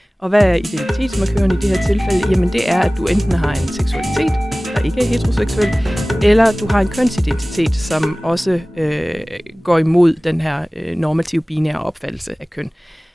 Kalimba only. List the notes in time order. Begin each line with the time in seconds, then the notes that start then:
0.40 A3
0.64 G3
0.77 A3
1.13 G4
1.37 C4
1.74 A3
1.85 A3
2.10 A3
2.22 A4
2.34 A3
2.58 G3
2.71 A3
2.82 A3
3.06 G4
3.31 C4
3.68 A3
3.79 A3
4.03 A3
4.16 A4
4.28 A3
4.52 G3
4.64 A3
4.76 A3
5.00 G4
5.24 C4
5.61 A3
5.73 A3
5.97 A3
6.10 A4